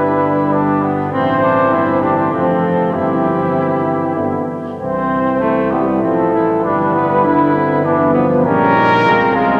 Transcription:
Already playing: tuba G1, trombone G3, french horn D4, trumpet E4, cornet B4
0.52 trumpet D4
0.83 trumpet B3
1.12 tuba A1, trombone E3, trumpet C4, french horn C4, cornet C5
1.43 trumpet D4
1.73 tuba G1, trumpet E4
2.01 trumpet D4, cornet G4
2.31 tuba F1, trombone F3, trumpet C4, french horn C4, cornet A4
2.61 cornet A4
2.93 tuba G1, trombone E3, french horn C4, trumpet E4, cornet G4
4.17 tuba G1, trombone D3, french horn B3
4.79 tuba C2, trombone E3, french horn C4, trumpet C4, cornet C5
5.40 trumpet A3, trombone A3, french horn E4
5.71 trombone G3, trumpet B3, cornet G4
6.03 tuba A1, trombone F3, trumpet C4, cornet A4
6.34 trombone E3, trumpet E4
6.64 tuba G1, trombone G3, trumpet D4, cornet B4
6.94 trumpet B3
7.24 trombone D3, french horn D4, trumpet E4
7.55 french horn C4
7.85 tuba G1, trombone E3, french horn B3, trumpet D4
8.14 trombone F3, trumpet B3
8.44 tuba A#1, trombone G3, trumpet C#4, french horn C#4, cornet A#4
8.75 french horn D#4
9.05 tuba C2, trombone G#3, trumpet C4, french horn F4
9.35 trombone G#3, trumpet G#3, cornet F4

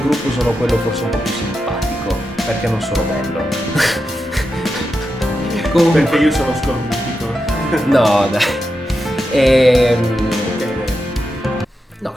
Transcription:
Already playing: pipe organ C3 F3 A#3 F4, synth keys A#3 C4 F4 C5
0.00 grand piano A4
0.12 snare, closed hi-hat
0.28 slap bass A#1
0.41 slap bass G#1, grand piano A4, kick, closed hi-hat
0.56 slap bass A1
0.69 slap bass A#1, synth keys A#3 C4 F4 C5, grand piano C5, kick, closed hi-hat
0.97 analog polysynth C4 F4 A#4, closed hi-hat
1.05 grand piano E5
1.13 slap bass D2, grand piano D5, kick
1.26 analog polysynth C4 F4 A#4, snare, closed hi-hat
1.41 slap bass C2
1.54 analog polysynth C4 F4 A#4, grand piano E5, closed hi-hat
1.70 slap bass A#1
1.82 slap bass D2, grand piano F5, kick, closed hi-hat
2.10 slap bass C2, kick, closed hi-hat
2.39 slap bass A#1, grand piano F5, snare, closed hi-hat
2.67 slap bass B1, closed hi-hat
2.82 grand piano E5
2.95 slap bass C2, pipe organ E3 G3 G4, synth keys G3 C4 E4 C5, kick, closed hi-hat
3.24 closed hi-hat
3.39 slap bass D2, grand piano D5
3.52 snare, closed hi-hat
3.68 slap bass E2
3.80 closed hi-hat
3.96 slap bass D2, grand piano C5
4.09 slap bass E2, closed hi-hat
4.37 slap bass C2, kick, closed hi-hat
4.52 grand piano A4
4.65 snare, closed hi-hat
4.81 slap bass D2
4.93 slap bass A#1, grand piano A4, kick, closed hi-hat
5.09 slap bass B1
5.20 slap bass C2, synth keys G3 C4 D#4 G4, grand piano C5, kick, closed hi-hat
5.29 synth keys E3
5.50 closed hi-hat
5.65 slap bass E2, grand piano D5, kick
5.78 snare, closed hi-hat
5.94 slap bass D2
6.06 grand piano E5, closed hi-hat
6.22 slap bass C2
6.34 slap bass E2, grand piano G5, kick, closed hi-hat
6.63 slap bass D2, kick, closed hi-hat
6.90 slap bass C2, grand piano F5, snare, closed hi-hat
7.20 slap bass C#2, closed hi-hat
7.35 grand piano E5
7.47 slap bass D2, pipe organ F3 A3 D4, synth keys A3 D4 F4 C5, kick, closed hi-hat
7.77 closed hi-hat
7.92 slap bass F2, grand piano D5
8.05 snare, closed hi-hat
8.20 slap bass F2
8.34 closed hi-hat
8.48 slap bass D2, grand piano C5
8.61 slap bass F2, closed hi-hat
8.90 slap bass C2, kick, closed hi-hat
9.05 grand piano A4
9.18 snare, closed hi-hat
9.34 slap bass D2
9.46 slap bass D#2, grand piano C5, kick, closed hi-hat
9.63 slap bass E2
9.74 slap bass F2, synth keys A3 C4 F4 C5, pipe organ F4, grand piano F5, kick, closed hi-hat
10.03 analog polysynth C4 F4 A4, closed hi-hat
10.19 slap bass G2, kick
10.32 analog polysynth C4 F4 A4, snare, closed hi-hat
10.47 slap bass F2
10.60 analog polysynth C4 F4 A4, closed hi-hat
10.76 slap bass C2
10.88 slap bass F2, kick, closed hi-hat
11.16 slap bass D2, kick, closed hi-hat
11.44 slap bass C2, synth keys A3 C4 F4 G4, grand piano C5, high tom
11.60 mid tom

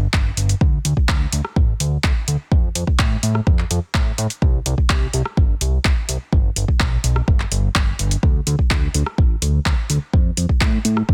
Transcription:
0.13 analog synth bass G1, kick, clap
0.37 analog synth bass G1, open hi-hat
0.49 open hi-hat
0.61 analog synth bass D2, kick
0.85 analog synth bass D2, open hi-hat
0.97 kick
1.09 analog synth bass D2, kick, clap
1.33 analog synth bass D2, open hi-hat
1.45 cross-stick
1.56 analog synth bass A1, kick
1.80 analog synth bass D2, open hi-hat
2.04 analog synth bass D2, kick, clap
2.28 analog synth bass D2, open hi-hat
2.52 analog synth bass F2, kick
2.75 analog synth bass F2, open hi-hat
2.87 kick
2.99 analog synth bass A2, kick, clap
3.23 analog synth bass A2, open hi-hat
3.35 cross-stick
3.47 analog synth bass F2, kick
3.59 clap
3.71 analog synth bass F2, open hi-hat
3.94 analog synth bass A2, kick, clap
4.18 analog synth bass A2, open hi-hat
4.30 open hi-hat
4.42 analog synth bass C2, kick
4.66 analog synth bass C2, open hi-hat
4.78 kick
4.90 analog synth bass C2, kick, clap
5.13 analog synth bass C2, open hi-hat
5.25 cross-stick
5.37 analog synth bass G1, kick
5.61 analog synth bass C2, open hi-hat
5.85 analog synth bass C2, kick, clap
6.09 analog synth bass C2, open hi-hat
6.33 analog synth bass G1, kick
6.56 analog synth bass G1, open hi-hat
6.68 kick
6.80 analog synth bass B1, kick, clap
7.04 analog synth bass B1, open hi-hat
7.16 cross-stick
7.28 analog synth bass G1, kick
7.40 clap
7.52 analog synth bass G1, open hi-hat
7.75 analog synth bass G1, kick, clap
7.99 analog synth bass G1, open hi-hat
8.11 open hi-hat
8.23 analog synth bass D2, kick
8.47 analog synth bass D2, open hi-hat
8.59 kick
8.71 analog synth bass D2, kick, clap
8.94 analog synth bass D2, open hi-hat
9.06 cross-stick
9.18 analog synth bass A1, kick
9.42 analog synth bass D2, open hi-hat
9.66 analog synth bass D2, kick, clap
9.90 analog synth bass D2, open hi-hat
10.13 analog synth bass F2, kick
10.37 analog synth bass F2, open hi-hat
10.49 kick
10.61 analog synth bass A2, kick, clap
10.85 analog synth bass A2, open hi-hat
10.97 cross-stick
11.09 analog synth bass F2, kick

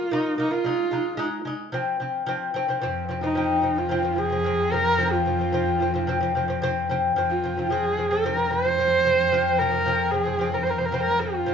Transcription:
Already playing: horsehead fiddle F4
0.11 lute A#3 F4, horsehead fiddle D#4
0.38 lute A#3 F4, horsehead fiddle D#4
0.51 lute A#3 F4, horsehead fiddle F4
0.64 lute G#3 D#4
0.91 lute G#3 D#4
1.17 lute G#3 D#4
1.45 lute G#3 D#4
1.72 lute F3 C4
2.00 lute F3 C4
2.26 lute F3 C4
2.54 lute F3 C4
2.68 lute F3 C4
2.81 cello F2, lute F3 C4
3.09 lute F3 C4
3.21 lute F3 C4, horsehead fiddle D#4
3.35 lute F3 C4
3.62 lute F3 C4
3.76 lute F3 C4, horsehead fiddle F4
3.89 lute F3 C4
4.03 lute F3 C4
4.16 lute F3 C4, horsehead fiddle G#4
4.30 lute F3 C4
4.44 lute F3 C4
4.72 lute F3 C4, horsehead fiddle A#4
4.98 lute F3 C4
5.12 horsehead fiddle F4
5.26 lute F3 C4
5.39 lute F3 C4
5.52 lute F3 C4
5.80 lute F3 C4
5.94 lute F3 C4
6.07 lute F3 C4
6.21 lute F3 C4
6.35 lute F3 C4
6.48 lute F3 C4
6.62 lute F3 C4
6.89 lute F3 C4
7.16 cello F2, lute F3 C4
7.30 horsehead fiddle F4
7.44 lute F3 C4
7.57 lute F3 C4
7.70 lute F3 C4, horsehead fiddle G#4
7.97 lute F3 C4
8.11 lute F3 C4, horsehead fiddle A#4
8.24 lute F3 C4
8.37 lute F3 C4
8.51 lute F3 C4, horsehead fiddle C5
8.65 lute F3 C4
8.78 lute F3 C4
9.05 lute F3 C4
9.32 lute F3 C4
9.59 lute F3 C4, horsehead fiddle A#4
9.72 lute F3 C4
9.86 lute F3 C4
10.11 lute F3 C4, horsehead fiddle G#4
10.25 lute F3 C4
10.39 lute F3 C4
10.52 lute F3 C4, horsehead fiddle A#4
10.63 lute F3 C4, horsehead fiddle C5
10.70 horsehead fiddle A#4
10.79 lute F3 C4, horsehead fiddle C5
10.85 horsehead fiddle A#4
10.92 lute F3 C4, horsehead fiddle C5
11.00 horsehead fiddle A#4
11.19 lute F3 C4, horsehead fiddle F4
11.46 cello F2, lute F3 C4

